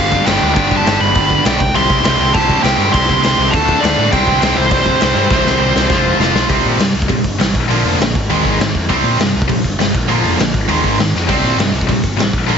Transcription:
Already playing: picked electric bass G1, distorted electric guitar G2 D3 G3 B3 D4 G4
0.00 lead electric guitar F5
0.12 kick
0.26 picked electric bass G1, distorted electric guitar G2 D3 G3 B3 D4 G4, lead electric guitar G5, snare, crash
0.41 picked electric bass D2
0.54 picked electric bass G1, distorted electric guitar G2 D3 G3 B3 D4 G4, lead electric guitar G5, kick, crash
0.71 picked electric bass G1, kick
0.77 lead electric guitar A5
0.85 picked electric bass G1, distorted electric guitar G2 D3 G3 B3 D4 G4, snare, crash
1.01 picked electric bass G1, lead electric guitar B5
1.15 picked electric bass G1, distorted electric guitar G2 D3 G3 B3 D4 G4, kick, crash
1.30 kick
1.45 picked electric bass B1, distorted electric guitar G2 D3 G3 B3 D4 G4, lead electric guitar G5, snare, crash
1.60 picked electric bass C2, kick
1.74 picked electric bass C2, distorted electric guitar C3 G3 C4 E4 G4, lead electric guitar C6, crash
1.90 picked electric bass C2, kick
2.03 picked electric bass C2, distorted electric guitar C3 G3 C4 E4 G4, lead electric guitar C6, snare, crash
2.20 picked electric bass C2
2.34 picked electric bass C2, distorted electric guitar C3 G3 C4 E4 G4, lead electric guitar A5, kick, crash
2.49 kick
2.63 picked electric bass C2, distorted electric guitar C3 G3 C4 E4 G4, lead electric guitar G5, snare, crash
2.78 picked electric bass G2
2.92 picked electric bass C2, distorted electric guitar C3 G3 C4 E4 G4, lead electric guitar C6, kick, crash
3.09 picked electric bass C2, kick
3.22 picked electric bass C2, distorted electric guitar C3 G3 C4 E4 G4, lead electric guitar C6, snare, crash
3.38 picked electric bass C2
3.51 picked electric bass D2, distorted electric guitar D3 A3 D4 A4, lead electric guitar A5, kick, crash
3.69 kick
3.81 picked electric bass D2, distorted electric guitar D3 A3 D4 A4, lead electric guitar D5, crash
3.85 snare
3.98 picked electric bass A2
4.11 picked electric bass C2, distorted electric guitar C3 E3 G3 C4 E4 C5, lead electric guitar G5, kick, crash
4.27 picked electric bass C2, kick
4.40 picked electric bass C2, distorted electric guitar C3 E3 G3 C4 E4 C5, lead electric guitar G5, snare, crash
4.57 picked electric bass C2, lead electric guitar C5
4.69 picked electric bass C2, distorted electric guitar C3 E3 G3 C4 E4 C5, lead electric guitar C5, kick, crash
4.86 kick
4.99 picked electric bass C2, distorted electric guitar C3 E3 G3 C4 E4 C5, snare, crash
5.15 picked electric bass G2
5.30 picked electric bass C2, distorted electric guitar C3 E3 G3 C4 E4 C5, kick, snare
5.45 picked electric bass C2, snare
5.59 picked electric bass C2, distorted electric guitar C3 E3 G3 C4 E4 C5
5.76 picked electric bass C2, snare
5.88 picked electric bass F1, overdriven electric guitar F2 C3, distorted electric guitar F3 C4 F4 C5, kick, snare
6.19 picked electric bass F1, overdriven electric guitar F2 C3, distorted electric guitar F3 C4 F4 C5, snare
6.33 picked electric bass B1, snare
6.49 picked electric bass C2, distorted electric guitar C3 G3 C4, kick, open hi-hat
6.65 picked electric bass A#2, open hi-hat
6.78 picked electric bass G2, distorted electric guitar C3 G3, snare, open hi-hat
6.95 picked electric bass C2, open hi-hat
7.02 kick
7.08 picked electric bass A#1, distorted electric guitar C3 G3, kick, open hi-hat
7.24 picked electric bass G1, kick, open hi-hat
7.39 picked electric bass A1, distorted electric guitar C3 G3, snare, open hi-hat
7.55 picked electric bass A#1, kick, open hi-hat
7.68 picked electric bass A#1, distorted electric guitar A#2 D3 F3, overdriven electric guitar A#3, open hi-hat
7.85 picked electric bass F1, open hi-hat
7.99 picked electric bass A#1, distorted electric guitar A#2 D3, overdriven electric guitar F3, snare, open hi-hat
8.15 picked electric bass G#1, kick, open hi-hat
8.29 picked electric bass D#2, distorted electric guitar G#2 D#3 G#3, open hi-hat
8.45 picked electric bass G#1, kick, open hi-hat
8.59 picked electric bass G#1, distorted electric guitar G#2 D#3, snare, open hi-hat
8.75 picked electric bass F2, kick, open hi-hat
8.89 picked electric bass C2, distorted electric guitar C3 G3 C4, kick, open hi-hat
9.03 picked electric bass A#2, open hi-hat
9.19 picked electric bass G2, distorted electric guitar C3 G3, snare, open hi-hat
9.34 picked electric bass C2, open hi-hat
9.42 kick
9.48 picked electric bass A#1, distorted electric guitar C3 G3, kick, open hi-hat
9.64 picked electric bass G1, kick, open hi-hat
9.79 picked electric bass G1, distorted electric guitar C3 G3, snare, open hi-hat
9.95 picked electric bass A#1, kick, open hi-hat
10.09 picked electric bass A#1, distorted electric guitar A#2 D3 F3, overdriven electric guitar A#3, open hi-hat
10.24 picked electric bass F1, open hi-hat
10.38 picked electric bass A#1, distorted electric guitar A#2 D3, overdriven electric guitar F3, snare, open hi-hat
10.54 picked electric bass G#1, kick, open hi-hat
10.68 picked electric bass D#2, distorted electric guitar G#2 D#3 G#3, open hi-hat
10.84 picked electric bass G#1, kick, open hi-hat
10.98 picked electric bass G#1, distorted electric guitar G#2 D#3, snare, open hi-hat
11.14 picked electric bass F2, snare
11.27 picked electric bass C2, distorted electric guitar C3 G3 C4, kick, crash
11.43 picked electric bass A#2, open hi-hat
11.57 picked electric bass G2, distorted electric guitar C3 G3, snare, open hi-hat
11.72 picked electric bass C2, open hi-hat
11.81 kick
11.87 picked electric bass A#1, distorted electric guitar C3 G3, kick, open hi-hat
12.04 picked electric bass G1, kick, open hi-hat
12.17 picked electric bass A1, distorted electric guitar C3 G3, snare, open hi-hat
12.33 picked electric bass A#1, kick, open hi-hat
12.46 picked electric bass A#1, distorted electric guitar A#2 D3 F3, overdriven electric guitar A#3, open hi-hat

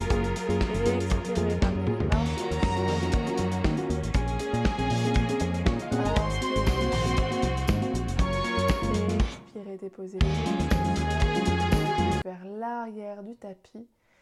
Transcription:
Already playing: string section F#3 F4 G#4 A#4
0.10 fingered electric bass F#1, tine electric piano A#3 F4 G#4, kick, closed hi-hat, muted conga
0.24 closed hi-hat
0.35 tine electric piano F#3, closed hi-hat, muted conga
0.49 fingered electric bass F#2, tine electric piano A#3 F4 G#4, closed hi-hat
0.61 tine electric piano F#3, kick, snare, high conga
0.74 fingered electric bass F#1, closed hi-hat
0.86 fingered electric bass F#2, tine electric piano A#3 F4 G#4, closed hi-hat
1.00 tine electric piano F4 G#4, closed hi-hat
1.10 tine electric piano F4 G#4, kick, closed hi-hat
1.25 tine electric piano F#3, closed hi-hat
1.35 fingered electric bass F2, tine electric piano A#3 F4 G#4, closed hi-hat, muted conga
1.50 closed hi-hat
1.62 fingered electric bass F#2, tine electric piano F#3, kick, snare, high conga
1.75 fingered electric bass F#2
1.86 tine electric piano A#3 F4 G#4, mid tom, high conga
2.00 fingered electric bass D2, tine electric piano F4 G#4, floor tom
2.12 fingered electric bass D#2, tine electric piano D#3 A#3, string section D#3 A#3 C#4 F#4 A#4 A#5, kick, crash, muted conga
2.26 closed hi-hat
2.37 tine electric piano F4 F#4, closed hi-hat, muted conga
2.51 fingered electric bass D#2, closed hi-hat
2.63 fingered electric bass F#2, kick, snare, high conga
2.76 tine electric piano C#4 F4 F#4, closed hi-hat
2.88 fingered electric bass F2, tine electric piano D#3 A#3, open hi-hat
3.02 tine electric piano C#4 F4 F#4, closed hi-hat
3.12 tine electric piano D#3 A#3, kick, closed hi-hat
3.27 tine electric piano C#4 F4 F#4, closed hi-hat
3.37 fingered electric bass F#2, closed hi-hat, muted conga, low conga
3.52 closed hi-hat
3.64 tine electric piano D#3 A#3, fingered electric bass D#3, kick, snare, high conga
3.77 tine electric piano C#4 F4 F#4, closed hi-hat
3.89 fingered electric bass D#2, tine electric piano F4 F#4, closed hi-hat, high conga
4.03 fingered electric bass A1, closed hi-hat
4.14 fingered electric bass A#1, tine electric piano A#2 F3, string section G#3 A#3 G#4 G#5, kick, closed hi-hat, muted conga
4.28 closed hi-hat
4.39 tine electric piano C#4 G#4, closed hi-hat, muted conga
4.53 fingered electric bass A#2, closed hi-hat
4.65 kick, snare, high conga
4.78 fingered electric bass A#1, tine electric piano C4 C#4 G#4, closed hi-hat
4.90 fingered electric bass A#2, tine electric piano A#2 F3, open hi-hat
5.04 tine electric piano C4 C#4 G#4, closed hi-hat
5.14 tine electric piano A#2 F3, kick, closed hi-hat
5.29 tine electric piano C4 C#4 G#4, closed hi-hat
5.40 fingered electric bass F2, tine electric piano C#4 G#4, closed hi-hat, muted conga
5.54 closed hi-hat
5.66 fingered electric bass A#2, string section C#4 C#5, kick, snare, high conga
5.74 string section D#4 D#5
5.79 string section F4 F5, closed hi-hat
5.91 fingered electric bass A#2, tine electric piano C4 C#4 G#4, string section F#4 F#5, closed hi-hat, high conga
5.99 string section G#4 G#5
6.05 fingered electric bass G1, string section A#4 A#5, closed hi-hat
6.16 fingered electric bass G#1, tine electric piano G#2 D#3, string section C4 F#4 C5 C6, kick, closed hi-hat, muted conga
6.30 closed hi-hat
6.41 tine electric piano C4 F#4, closed hi-hat, muted conga
6.56 fingered electric bass G#1, closed hi-hat
6.67 fingered electric bass C2, kick, snare, tambourine, high conga
6.80 tine electric piano A#3 C4 F#4, closed hi-hat
6.92 fingered electric bass A#1, tine electric piano G#2 D#3, open hi-hat
7.05 tine electric piano A#3 C4 F#4, closed hi-hat
7.17 tine electric piano G#2 D#3, kick, closed hi-hat
7.31 tine electric piano A#3 C4 F#4, closed hi-hat
7.42 fingered electric bass C2, tine electric piano C4 F#4, closed hi-hat, muted conga, low conga
7.57 closed hi-hat
7.68 tine electric piano G#2 D#3, fingered electric bass G#2, kick, snare, tambourine, high conga
7.81 tine electric piano A#3 C4 F#4, closed hi-hat
7.93 fingered electric bass A#1, tine electric piano C4 F#4, closed hi-hat, high conga
8.07 fingered electric bass F1, closed hi-hat
8.17 fingered electric bass F#1, string section F#3 C#4 F4 A#4 C#5 C#6, tine electric piano F#3, kick, closed hi-hat, muted conga
8.33 closed hi-hat
8.44 tine electric piano A#3 F4, closed hi-hat
8.57 fingered electric bass F#2, closed hi-hat
8.68 kick, snare, tambourine, high conga
8.82 fingered electric bass F#1, tine electric piano G#3 A#3 F4, closed hi-hat
8.94 fingered electric bass F#2, tine electric piano F#3, closed hi-hat
9.07 tine electric piano G#3 A#3 F4, snare, closed hi-hat
9.20 kick, crash
10.20 fingered electric bass D#2, string section D#3 C#4 F4 F#4 G#4 G#5, tine electric piano D#3, kick, crash, muted conga
10.34 closed hi-hat
10.46 tine electric piano F#3 G#3 C#4 F4, closed hi-hat, muted conga
10.59 fingered electric bass D#2, tine electric piano C#4 F4, closed hi-hat
10.71 fingered electric bass F2, tine electric piano D#3, kick, snare, tambourine, high conga
10.84 tine electric piano F#3 G#3 C#4 F4, closed hi-hat
10.96 fingered electric bass D#2, tine electric piano C#4 F4, closed hi-hat
11.10 closed hi-hat
11.20 tine electric piano D#3, kick, closed hi-hat
11.35 tine electric piano F#3 G#3 C#4 F4, closed hi-hat
11.46 fingered electric bass F2, tine electric piano C#4 F4, closed hi-hat, muted conga, low conga
11.60 closed hi-hat
11.72 fingered electric bass D#3, tine electric piano D#3, kick, snare, tambourine, high conga
11.86 closed hi-hat
11.98 fingered electric bass F2, tine electric piano F#3 G#3 C#4 F4, closed hi-hat, high conga
12.11 fingered electric bass D2, tine electric piano C#4 F4, closed hi-hat

